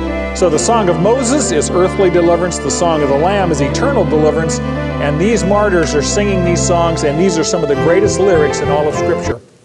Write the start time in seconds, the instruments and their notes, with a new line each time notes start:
Already playing: cello section C2, double bass section C2, harpsichord C2 C4 E4 G4, viola section B4, violin section E5 G5
0.07 cello D4
0.38 cello C4
0.49 harpsichord A3 D4 F4, cello B3
0.54 double bass section D2, cello section D2, harpsichord D2, viola section A4, violin section D5 F5
0.69 cello A3
0.82 cello B3
0.98 cello C4
1.13 cello D4, viola section G4, violin section F5
1.28 cello C4
1.43 cello B3
1.60 cello C4
1.74 cello D4, viola section F4, violin section D5 G5
2.05 violin section F5
2.34 viola section A4
2.65 cello B3
2.80 cello C4
2.91 harpsichord G#3 E4, cello D4
2.95 viola section B4, violin section E5
3.09 cello B3
3.40 cello C4
3.55 cello D4, violin section B4
3.71 cello E4
3.85 cello D4
4.00 cello C4
4.15 cello B3, viola section B4, violin section D5
4.31 cello A3
4.45 cello B3
4.61 cello C4
4.75 cello D4, viola section B4
4.90 cello C4
5.22 cello B3
5.31 harpsichord A3 E4, violin section E5
5.35 cello section C2, double bass section C2, harpsichord C2, cello A3
5.52 cello G3
5.65 cello A3
5.81 cello B3
5.95 cello C4, viola section C5
6.11 cello B3
6.24 cello A3
6.40 cello B3
6.54 cello C4, viola section A4, violin section E5
6.84 violin section F5
7.14 viola section A4, violin section E5 A5
7.71 double bass section E1, cello section E2, harpsichord E2 C4 E4, cello G4, viola section G4, violin section C5 G5
7.89 cello E4
8.04 double bass section E1, harpsichord E2, cello section E2, viola section G4, violin section C5 G5
8.20 cello F4
8.34 double bass section E1, harpsichord E2, cello section E2, viola section G4, cello G4, violin section C5 G5
8.50 cello A4
8.64 double bass section E1, cello section E2, harpsichord E2, cello G4, viola section G4, violin section C5 G5
8.90 harpsichord A3 C4
8.94 double bass section F1, cello section F2, harpsichord F2, cello F4, viola section A4, violin section C5 F5
9.24 double bass section F1, cello section F2, harpsichord F2, cello E4, viola section A4, violin section C5 F5